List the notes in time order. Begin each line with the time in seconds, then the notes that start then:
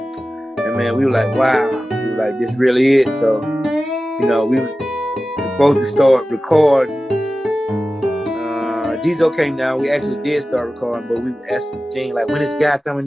Already playing: E2 B3 E4
0.17 E2
0.57 D5
0.74 G#2
1.10 A2
1.16 D5
1.32 B2 B3 D#4 F#4 B4
1.54 A4
1.71 D#4 B4
1.90 B2 F#4
2.48 B2
3.05 C#3 D4
3.42 D#3
3.64 E2 D#4
3.89 E4
4.22 E2 G#4
4.57 A#4
4.79 E2 B4
5.16 B4
5.37 F#2 A#4
5.71 G#2
5.75 G#4
5.93 A2 G4
6.29 C#4
6.50 A2 A4
6.88 E4
7.10 A2 G4
7.45 A4
7.68 G#2
8.02 F#2 G4
8.25 E2 E4
8.61 B3
8.84 E2 E4
9.18 B3
9.42 E2
9.79 B3
9.99 E2 G#3
10.36 B3
10.55 E2 D4
10.93 B3
11.16 E2
11.50 G#4
11.73 E2
12.28 E2 D4